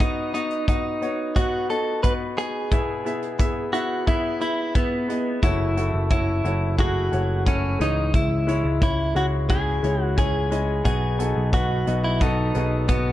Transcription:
0.00 B3 D#4 F#4 D#5, kick, closed hi-hat
0.34 B3 D#4 F#4 D#5, closed hi-hat
0.51 closed hi-hat
0.68 B3 D#4 F#4 D#5, kick, closed hi-hat
1.01 B3 D#4 F#4 C#5, closed hi-hat
1.36 B3 D#4 F#4 D#5, kick, closed hi-hat
1.70 B3 D#4 F#4 A4 D#5, closed hi-hat
2.03 B3 D#4 F#4 B4, kick, closed hi-hat
2.37 B3 D#4 F#4 G#4, closed hi-hat
2.71 B2 B3 E4 G#4 E5, kick, closed hi-hat
3.05 B3 E4 G#4 E5, closed hi-hat
3.22 closed hi-hat
3.39 B3 E4 G#4 E5, kick, closed hi-hat
3.73 B3 E4 F#4 G#4 E5, closed hi-hat
4.06 B3 E4 G#4 E5, kick, closed hi-hat
4.40 B3 E4 G#4 E5, closed hi-hat
4.75 B3 E4 G#4 E5, kick, closed hi-hat
5.08 B3 E4 G#4 D#5, closed hi-hat
5.42 F#1 C#3 A3 E4 F#4 C#5, kick, closed hi-hat
5.76 A3 E4 F#4 A4, closed hi-hat
5.94 F#1
6.10 A3 E4 F#4 C#5, kick, closed hi-hat
6.44 F#1 A3 E4 F#4 C#5, closed hi-hat
6.78 A3 E4 F#4 G#4, kick, closed hi-hat
7.11 F#1 A3 E4 F#4 C#5, closed hi-hat
7.45 A3 C#4 E4 F#4 C#5, kick, closed hi-hat
7.79 C#2 G#2 E3 G#3 C#4 D#4 C#5, closed hi-hat
8.14 C#2 E4, kick, closed hi-hat
8.47 G#3 C#4 E4 C#5, closed hi-hat
8.64 C#2
8.81 G#3 C#4 E4 C#5, kick, closed hi-hat
9.15 C#2 G#3 C#4 E4 F#4, closed hi-hat
9.49 G#3 C#4 E4 G#4, kick, closed hi-hat
9.83 C#2 G#3 C#4 E4 C#5, closed hi-hat
10.02 F#4
10.17 G#3 C#4 E4 G#4 C#5, kick, closed hi-hat
10.51 G#3 C#4 E4 D#5, closed hi-hat
10.84 B1 B3 D#4 F#4 G#4 D#5, kick, closed hi-hat
11.19 B3 D#4 F#4 A4, closed hi-hat
11.36 B1
11.53 B3 D#4 F#4 B4, kick, closed hi-hat
11.86 B1 B3 D#4 F#4 D#5, closed hi-hat
12.04 E4
12.20 B3 D#4 F#4 A4, kick, closed hi-hat
12.55 B1 B3 D#4 F#4 G#4, closed hi-hat
12.88 B3 D#4 F#4 D#5, kick, closed hi-hat

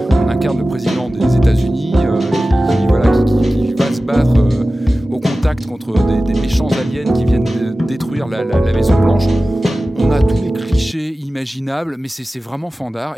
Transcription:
Already playing: A3 B3 C#4 E4 F#4 G#4 A4 B4 C#5
0.09 D2 G3 C4 E4, kick, closed hi-hat
0.14 F4
0.49 closed hi-hat
0.71 muted upright bass stroke
0.84 snare, closed hi-hat
1.07 muted upright bass stroke
1.20 B1 G3 C4 E4, closed hi-hat
1.24 F4
1.43 kick, closed hi-hat
1.58 closed hi-hat
1.92 G3 C4 E4, kick, closed hi-hat
1.97 F4
2.16 snare, closed hi-hat
2.32 A5, snare, closed hi-hat
2.51 C4 F4 G5, kick
2.68 G1 E4 A4 F5, snare, closed hi-hat
2.89 G4 C5, kick
3.03 G#1 A#3 B3 C#4, kick, closed hi-hat
3.07 F#4
3.41 snare, closed hi-hat
3.64 muted upright bass stroke
3.77 snare, closed hi-hat
4.00 muted upright bass stroke
4.12 B1 A#3 B3 C#4, closed hi-hat
4.17 D#4
4.35 kick, closed hi-hat
4.50 closed hi-hat
4.87 kick, closed hi-hat
5.24 snare, closed hi-hat
5.43 kick
5.60 closed hi-hat
5.95 F#1 A3 B3 E4, kick, closed hi-hat
5.99 G#4
6.34 snare, closed hi-hat
6.53 muted upright bass stroke, kick, closed hi-hat
6.69 snare, closed hi-hat
6.94 muted upright bass stroke
7.05 A3 B3 E4, closed hi-hat
7.09 E1 F#4
7.28 kick
7.45 snare
7.79 high tom
8.00 high tom
8.16 mid tom
8.38 F#4 B4
8.52 F1 G#4 C#5, floor tom
8.74 E4 A4, floor tom
8.88 F#1 A3 B3 E4, kick, closed hi-hat
8.92 G#4
9.27 snare, closed hi-hat
9.49 muted upright bass stroke
9.62 snare, closed hi-hat
9.86 muted upright bass stroke
9.98 A1 A3 B3 E4, closed hi-hat
10.03 G#4
10.09 A4
10.21 kick
10.36 closed hi-hat
10.72 kick, closed hi-hat

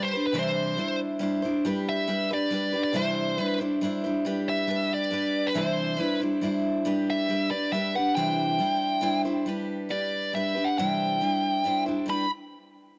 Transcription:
Already playing: G3 D4 G4 B4
0.02 C5
0.13 D4 G4 B4
0.27 B4
0.33 C3 E3 G3 D4 E4 C5
0.39 C5
0.76 G3 D4 E4 C5
1.19 G3 D4 E4 C5
1.42 G3 D4 E4 C5
1.65 G3 D4 G4 B4
1.89 E5
2.07 G3 D4 G4 B4
2.30 D4 G4 B4 D5
2.50 G3 D4 G4 B4
2.72 D4 G4 B4
2.84 D5
2.93 C3 E3 G3 D4 E4 C5
3.38 G3 D4 E4 B4 C5
3.58 G3 D4 E4 C5
3.81 G3 D4 E4 C5
4.04 G3 D4 E4 C5
4.25 G3 D4 G4 B4
4.49 E5
4.67 G3 D4 G4 B4
4.94 D5
5.11 G3 D4 G4 B4
5.47 B4
5.54 C3 E3 G3 D4 E4 C5
5.59 C5
5.97 G3 D4 E4 B4 C5
6.20 G3 D4 E4 C5
6.41 G3 D4 E4 C5
6.85 G3 D4 G4 B4
7.10 E5
7.29 G3 D4 G4 B4
7.49 D4 G4 B4 D5
7.72 G3 D4 G4 B4 E5
7.95 D4 G4 B4 F#5
8.15 C3 E3 G3 D4 E4 C5 G5
8.59 G3 D4 E4 C5
9.01 G3 D4 E4 C5
9.25 G3 D4 E4 C5
9.46 G3 D4 G4 B4
9.89 G3 D4 G4 B4 D5
10.33 G3 D4 G4 B4 E5
10.55 D4 G4 B4
10.65 F#5
10.78 C3 E3 G3 D4 E4 C5 G5
11.21 G3 D4 E4 C5
11.64 G3 D4 E4 C5
11.86 G3 D4 E4 C5
12.06 G3 D4 G4 B4
12.10 B5

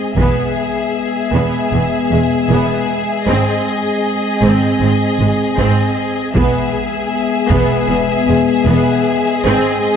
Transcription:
Already playing: G#3 C4 G#4 D#5
0.16 E1 E2 G#3 B3 G#4 E5, taiko
1.33 E1 E2 B3
1.72 E1 E2 B3
2.11 E1 E2 G#3
2.50 E1 E2 B3
3.26 G#1 G#2 C4 D#5
4.42 G#1 G#2 C4
4.81 G#1 G#2 C4
5.20 G#1 G#2 G#3
5.58 G#1 G#2 C4
6.35 E1 E2 G#3 B3 G#4 E5, taiko
7.50 E1 E2 B3, taiko
7.89 E1 E2 B3
8.28 E1 E2 G#3
8.67 E1 E2 B3
9.44 G#1 G#2 C4 D#5

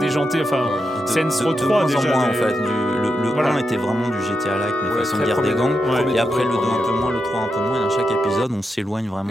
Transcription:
Already playing: B2 D4 F#4 F#5 D6
0.40 D5
0.78 C#4 E5
1.54 D5
1.90 B2 B3 A4 D#5 D#6
2.66 B4
3.39 A4
3.76 B4
4.10 D#4 F#4 A4 D#6
4.47 E4
4.84 D#4
5.20 D#2 F#4
5.57 C6
6.30 E2 G4 C#5 B5
7.10 B4
7.50 G4 E5 B5
8.27 D5

